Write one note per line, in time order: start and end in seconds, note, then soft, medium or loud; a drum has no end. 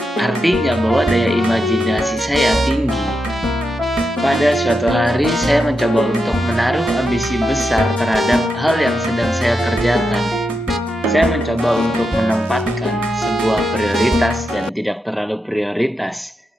0.00 0.13 F3 medium
0.00 0.27 C#4 medium
0.00 0.13 F4 medium
0.00 high timbale medium
0.16 0.46 G#3 medium
0.16 0.46 G#4 medium
0.16 high conga soft
0.16 maracas medium
0.30 0.39 F#4 medium
0.35 0.74 F4 medium
0.35 high conga medium
0.35 high timbale medium
0.35 low timbale medium
0.35 claves medium
0.35 maracas medium
0.53 1.03 F2 medium
0.53 0.83 A#3 medium
0.53 0.83 A#4 medium
0.53 high conga soft
0.53 maracas soft
0.71 0.91 D#4 medium
0.71 high conga soft
0.71 high timbale medium
0.71 maracas medium
0.89 1.19 F4 medium
0.89 1.26 F4 loud
0.89 1.19 F5 medium
0.89 high conga soft
1.07 1.92 F#2 medium
1.07 high conga medium
1.07 high timbale medium
1.07 low timbale medium
1.07 claves medium
1.07 maracas medium
1.26 1.56 A#3 medium
1.26 2.13 F#4 medium
1.26 1.56 A#4 medium
1.26 maracas soft
1.44 high conga soft
1.44 high timbale medium
1.44 claves medium
1.44 maracas medium
1.62 1.92 F#4 medium
1.62 1.92 F#5 medium
1.62 high conga soft
1.80 high conga medium
1.80 high timbale medium
1.80 low timbale medium
1.80 maracas medium
1.97 2.31 C#2 medium
1.97 2.28 C#4 medium
1.97 2.29 C#5 medium
1.97 high timbale medium
1.97 claves medium
1.97 maracas soft
2.16 2.26 A#4 medium
2.16 high conga soft
2.16 maracas medium
2.34 2.51 C#2 medium
2.34 2.50 A#3 medium
2.34 2.69 A#4 loud
2.34 2.50 A#4 medium
2.34 high conga soft
2.34 high timbale medium
2.52 3.37 C2 medium
2.52 2.82 C#4 medium
2.52 2.83 C#5 medium
2.52 high conga medium
2.52 low timbale medium
2.52 maracas medium
2.71 high conga soft
2.71 high timbale medium
2.71 claves medium
2.71 maracas soft
2.88 3.03 E3 medium
2.88 3.23 C4 medium
2.88 3.04 E4 medium
2.88 high conga soft
2.88 high timbale medium
2.88 maracas medium
3.07 3.37 G3 medium
3.07 3.37 G4 medium
3.07 high conga soft
3.25 3.64 E4 medium
3.25 high conga medium
3.25 high timbale medium
3.25 low timbale medium
3.25 claves medium
3.25 maracas medium
3.43 3.94 C2 medium
3.43 3.73 A#3 medium
3.43 3.73 A#4 medium
3.43 high conga soft
3.43 maracas soft
3.61 3.80 D4 medium
3.61 high conga soft
3.61 high timbale medium
3.61 maracas medium
3.79 4.09 E4 medium
3.79 4.14 E4 medium
3.79 4.09 E5 medium
3.79 high conga soft
3.97 4.82 F2 medium
3.97 high conga medium
3.97 high timbale medium
3.97 low timbale medium
3.97 claves medium
3.97 maracas medium
4.15 4.46 A#3 medium
4.15 4.76 F4 loud
4.15 4.46 A#4 medium
4.15 high conga soft
4.15 maracas soft
4.33 high conga soft
4.33 high timbale medium
4.33 claves medium
4.33 maracas medium
4.51 4.82 F4 medium
4.51 4.82 F5 medium
4.51 high conga soft
4.51 maracas soft
4.69 high conga medium
4.69 high timbale medium
4.69 maracas medium
4.87 5.21 F2 medium
4.87 5.18 C4 medium
4.87 5.18 C5 medium
4.87 low timbale medium
4.87 claves medium
4.87 maracas soft
5.06 5.16 D#4 medium
5.06 high conga soft
5.06 low timbale medium
5.06 maracas medium
5.24 5.41 C2 medium
5.24 5.39 A#3 medium
5.24 5.59 D#4 loud
5.24 5.40 A#4 medium
5.24 high conga soft
5.24 low timbale medium
5.24 maracas medium
5.41 6.27 A#1 medium
5.41 5.72 C4 medium
5.41 5.72 C5 medium
5.41 high conga medium
5.41 maracas medium
5.60 low timbale medium
5.60 claves medium
5.60 maracas soft
5.78 5.94 F3 medium
5.78 6.19 C#4 medium
5.78 5.94 F4 medium
5.78 high conga soft
5.78 high timbale medium
5.78 maracas medium
5.96 6.27 G#3 medium
5.96 6.27 G#4 medium
5.96 high conga soft
5.96 maracas medium
6.14 6.54 F4 loud
6.14 high conga medium
6.14 high timbale medium
6.14 low timbale medium
6.14 claves medium
6.14 maracas medium
6.32 6.83 F2 medium
6.32 6.63 A#3 medium
6.32 6.63 A#4 medium
6.32 high conga soft
6.32 maracas soft
6.51 6.72 D#4 medium
6.51 high conga soft
6.51 high timbale medium
6.51 maracas medium
6.69 6.99 F4 medium
6.69 7.08 F4 medium
6.69 6.99 F5 medium
6.69 high conga soft
6.87 7.72 C2 medium
6.87 high conga medium
6.87 high timbale medium
6.87 low timbale medium
6.87 claves medium
6.87 maracas medium
7.06 7.35 G3 medium
7.06 7.36 G4 medium
7.06 7.97 G4 loud
7.06 high conga soft
7.06 maracas soft
7.23 high conga soft
7.23 high timbale loud
7.23 claves medium
7.23 maracas medium
7.41 7.71 E4 medium
7.41 7.71 E5 medium
7.41 high conga soft
7.60 high conga medium
7.60 high timbale medium
7.60 low timbale medium
7.60 maracas medium
7.77 8.11 G2 medium
7.77 8.07 A#3 medium
7.77 8.07 A#4 medium
7.77 high timbale medium
7.77 claves medium
7.77 maracas soft
7.96 8.13 A#4 medium
7.96 high conga soft
7.96 maracas medium
8.13 8.31 G2 medium
8.13 8.29 G3 medium
8.13 8.29 G4 medium
8.13 8.48 A#4 loud
8.13 high conga soft
8.13 high timbale medium
8.13 maracas soft
8.31 9.17 F2 medium
8.31 8.62 A#3 medium
8.31 8.62 A#4 medium
8.31 high conga medium
8.31 low timbale medium
8.31 maracas medium
8.50 high conga soft
8.50 high timbale medium
8.50 claves medium
8.50 maracas soft
8.67 8.82 F3 medium
8.67 9.08 D#4 medium
8.67 8.83 F4 medium
8.67 high conga soft
8.67 high timbale medium
8.67 maracas medium
8.85 9.16 A#3 medium
8.85 9.16 A#4 medium
8.85 high conga soft
8.85 maracas medium
9.04 9.44 F4 loud
9.04 high conga medium
9.04 high timbale medium
9.04 low timbale medium
9.04 claves medium
9.04 maracas medium
9.22 9.73 F2 medium
9.22 9.52 C4 medium
9.22 9.52 C5 medium
9.22 high conga soft
9.22 maracas soft
9.41 9.78 A4 loud
9.41 high conga soft
9.41 high timbale medium
9.41 maracas medium
9.58 9.88 F4 medium
9.58 9.89 F5 medium
9.58 high conga soft
9.58 maracas medium
9.77 10.62 A#1 medium
9.77 10.12 A4 medium
9.77 high conga medium
9.77 high timbale medium
9.77 low timbale medium
9.77 claves medium
9.77 maracas medium
9.95 10.25 G#3 medium
9.95 10.25 G#4 medium
9.95 high conga soft
9.95 maracas soft
10.13 10.48 A#4 medium
10.13 high conga soft
10.13 high timbale medium
10.13 claves soft
10.13 maracas medium
10.31 10.61 F4 medium
10.31 10.61 F5 medium
10.31 high conga soft
10.49 high conga medium
10.49 high timbale medium
10.49 low timbale medium
10.49 maracas medium
10.67 11.18 F2 medium
10.67 10.97 A#3 medium
10.67 10.77 G#4 loud
10.67 10.98 A#4 medium
10.67 high conga soft
10.67 high timbale medium
10.67 claves medium
10.67 maracas soft
10.86 11.37 F4 medium
10.86 high conga soft
10.86 maracas medium
11.04 11.19 G#3 medium
11.04 11.19 G#4 medium
11.04 high conga soft
11.04 high timbale loud
11.22 12.07 D#2 medium
11.22 11.52 A#3 medium
11.22 11.52 A#4 medium
11.22 high conga medium
11.22 high timbale loud
11.22 maracas medium
11.40 high conga soft
11.40 low timbale medium
11.40 claves medium
11.40 maracas soft
11.57 11.74 F#3 medium
11.57 11.97 C#4 medium
11.57 11.74 F#4 medium
11.57 high conga soft
11.57 high timbale medium
11.57 long guiro medium
11.57 maracas medium
11.76 12.06 A#3 medium
11.76 12.06 A#4 medium
11.76 high conga soft
11.94 12.31 F4 medium
11.94 high conga medium
11.94 high timbale medium
11.94 low timbale medium
11.94 short guiro medium
11.94 claves medium
11.94 maracas medium
12.12 12.63 F#2 medium
12.12 12.42 C#4 medium
12.12 12.43 C#5 medium
12.12 high conga soft
12.12 short guiro medium
12.12 maracas soft
12.30 12.48 D#4 medium
12.30 high conga soft
12.30 high timbale medium
12.30 long guiro medium
12.30 maracas medium
12.49 12.79 F#4 medium
12.49 12.79 F#5 medium
12.49 high conga soft
12.49 maracas medium
12.66 13.51 A#1 medium
12.66 high conga medium
12.66 high timbale medium
12.66 low timbale medium
12.66 short guiro medium
12.66 claves medium
12.66 maracas medium
12.84 13.15 G#3 medium
12.84 13.78 G#4 loud
12.84 13.15 G#4 medium
12.84 high conga soft
12.84 short guiro medium
12.84 maracas soft
13.02 high conga soft
13.02 high timbale loud
13.02 long guiro medium
13.02 claves medium
13.02 maracas medium
13.21 13.51 F4 medium
13.21 13.51 F5 medium
13.21 high conga soft
13.21 maracas medium
13.39 high conga medium
13.39 high timbale medium
13.39 low timbale medium
13.39 short guiro medium
13.39 maracas medium
13.57 14.08 F2 medium
13.57 13.88 A#3 medium
13.57 13.88 A#4 medium
13.57 high timbale medium
13.57 short guiro medium
13.57 claves medium
13.57 maracas soft
13.75 13.94 A#4 medium
13.75 high conga soft
13.75 long guiro medium
13.75 maracas medium
13.94 14.09 G#3 medium
13.94 14.09 G#4 medium
13.94 14.28 A#4 loud
13.94 high conga soft
13.94 high timbale medium
13.94 maracas medium
14.11 14.69 D#2 medium
14.11 14.42 A#3 medium
14.11 14.42 A#4 medium
14.11 high conga medium
14.11 low timbale medium
14.11 short guiro medium
14.11 maracas medium
14.30 high conga soft
14.30 high timbale medium
14.30 short guiro medium
14.30 claves medium
14.30 maracas soft
14.48 14.64 F#3 medium
14.48 14.69 C#4 medium
14.48 14.64 F#4 medium
14.48 high conga soft
14.48 high timbale medium
14.48 long guiro medium
14.48 maracas medium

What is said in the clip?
artinya bahwa daya imajinasi saya tinggi. Pada suatu hari saya mencoba untuk menaruh ambisi besar terhadap hal yang sedang saya kerjakan saya mencoba untuk menempatkan sebuah prioritas dan tidak terlalu prioritas.